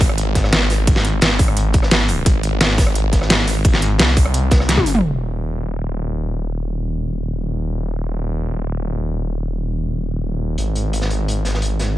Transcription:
Already playing: G#1
0.00 kick, closed hi-hat, open hi-hat
0.09 cross-stick
0.18 closed hi-hat
0.35 G#1, kick, snare, closed hi-hat
0.44 cross-stick, snare
0.52 snare, closed hi-hat
0.70 snare, closed hi-hat, open hi-hat
0.87 kick, closed hi-hat, open hi-hat
0.96 snare
1.05 closed hi-hat
1.21 G#1, snare, closed hi-hat
1.39 kick, closed hi-hat, open hi-hat
1.48 cross-stick
1.57 closed hi-hat
1.73 G#1, kick, closed hi-hat
1.83 cross-stick, snare
1.91 snare, closed hi-hat
2.08 closed hi-hat, open hi-hat
2.26 G#1, kick, closed hi-hat
2.43 closed hi-hat
2.61 snare, closed hi-hat
2.70 snare
2.78 kick, snare, closed hi-hat, open hi-hat
2.87 cross-stick
2.95 closed hi-hat
3.12 G#1, kick, snare, closed hi-hat
3.21 cross-stick, snare
3.30 snare, closed hi-hat
3.47 snare, closed hi-hat, open hi-hat
3.64 kick, closed hi-hat, open hi-hat
3.73 snare
3.82 closed hi-hat
3.99 C2, snare, closed hi-hat
4.17 kick, closed hi-hat, open hi-hat
4.25 cross-stick
4.34 closed hi-hat
4.51 kick, snare, closed hi-hat
4.60 cross-stick, snare
4.69 snare, closed hi-hat
4.77 kick, high tom
4.86 F#1, closed hi-hat, open hi-hat
4.95 mid tom
5.03 D#1
10.58 G#1, closed hi-hat
10.76 closed hi-hat
10.93 closed hi-hat
11.01 snare
11.10 closed hi-hat
11.28 closed hi-hat
11.45 snare, closed hi-hat
11.54 snare
11.62 closed hi-hat
11.79 snare, closed hi-hat

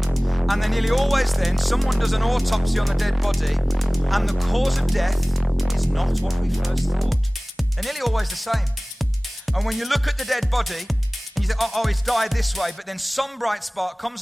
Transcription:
Already playing: F1
0.03 closed hi-hat
0.16 closed hi-hat
0.51 closed hi-hat
0.64 closed hi-hat
0.87 closed hi-hat
0.98 closed hi-hat
1.11 closed hi-hat
1.34 closed hi-hat
1.45 closed hi-hat
1.58 closed hi-hat
1.82 closed hi-hat
1.92 closed hi-hat
2.05 closed hi-hat
2.39 closed hi-hat
2.52 closed hi-hat
2.76 closed hi-hat
2.87 closed hi-hat
3.00 closed hi-hat
3.23 closed hi-hat
3.34 closed hi-hat
3.47 closed hi-hat
3.71 closed hi-hat
3.81 closed hi-hat
3.94 closed hi-hat
4.29 closed hi-hat
4.41 closed hi-hat
4.65 closed hi-hat
4.76 closed hi-hat
4.89 closed hi-hat
5.12 closed hi-hat
5.23 closed hi-hat
5.36 closed hi-hat
5.60 closed hi-hat
5.70 closed hi-hat
5.83 closed hi-hat
6.17 closed hi-hat
6.31 closed hi-hat
6.54 closed hi-hat
6.65 closed hi-hat
6.78 closed hi-hat
7.01 closed hi-hat
7.12 kick, closed hi-hat, shaker
7.25 closed hi-hat
7.36 open hi-hat, shaker
7.49 closed hi-hat, shaker
7.59 kick, closed hi-hat, shaker
7.72 closed hi-hat
7.83 open hi-hat, shaker
7.96 closed hi-hat, shaker
8.06 kick, closed hi-hat, shaker
8.19 closed hi-hat
8.30 open hi-hat, shaker
8.43 closed hi-hat, shaker
8.54 kick, closed hi-hat, shaker
8.67 closed hi-hat
8.77 open hi-hat, shaker
8.91 shaker
9.01 kick, closed hi-hat, shaker
9.14 closed hi-hat
9.25 open hi-hat, shaker
9.38 closed hi-hat, shaker
9.48 kick, closed hi-hat, shaker
9.61 closed hi-hat
9.72 open hi-hat, shaker
9.85 closed hi-hat, shaker
9.95 kick, closed hi-hat, shaker
10.08 closed hi-hat
10.19 open hi-hat, shaker
10.32 closed hi-hat, shaker
10.43 kick, closed hi-hat, shaker
10.56 closed hi-hat
10.66 open hi-hat, shaker
10.79 closed hi-hat, shaker
10.90 kick, closed hi-hat, shaker
11.03 closed hi-hat
11.13 open hi-hat, shaker
11.26 closed hi-hat, shaker
11.37 kick, closed hi-hat, shaker
11.50 closed hi-hat
11.61 open hi-hat, shaker
11.74 closed hi-hat, shaker
11.84 kick, closed hi-hat, shaker
11.97 closed hi-hat
12.08 open hi-hat, shaker
12.21 closed hi-hat, shaker
12.32 kick, closed hi-hat, shaker
12.45 closed hi-hat
12.55 open hi-hat, shaker
12.68 shaker

